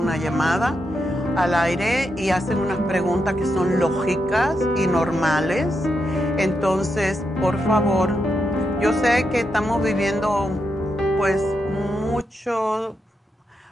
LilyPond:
\new Staff \with { instrumentName = "Grand piano" } { \time 4/4 \key f \dorian \tempo 4 = 98 << { \tuplet 3/2 { f,,8 f''8 aes'8 c,8 ees'8 c,8 ees'8 f''8 aes'8 c,8 ees'8 c,8 } | \tuplet 3/2 { g,,8 d''8 g'8 d,8 g'8 d,8 g'8 d''8 g'8 d,8 g'8 d,8 } | \tuplet 3/2 { aes,,8 c''8 aes'8 ees,8 aes'8 ees,8 aes'8 c''8 aes'8 ees,8 aes'8 ees,8 } | \tuplet 3/2 { f,,8 f''8 c''8 c,8 aes'8 c,8 aes'8 f''8 c''8 c,8 aes'8 c,8 } |
\tuplet 3/2 { g,,8 d''8 b'8 d,8 g'8 d,8~ d,8 d''8 b'8 d,8 g'8 d,8 } | } \\ { bes8 c'4 d'8 c'2 | b8 g4 c'8 b4. b8 | c'8 d'4 ees'8 d'2 | c'8 aes4 d'8 c'8 ees'4. |
d'2 g'2 | } >> }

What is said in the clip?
una llamada al aire y hacen unas preguntas que son lógicas y normales. Entonces, por favor, yo sé que estamos viviendo pues mucho